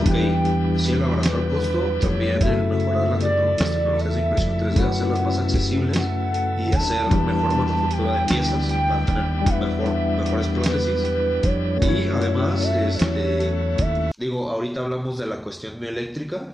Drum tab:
HH |xxxxxx|xxxxxx|xxxxxx|xxxxxx|
SD |---o--|---o--|---o--|---o--|
BD |o----o|o----o|o-o--o|o----o|

HH |xxxxxx|xxxxxx|
SD |---o--|---o--|
BD |o----o|o----o|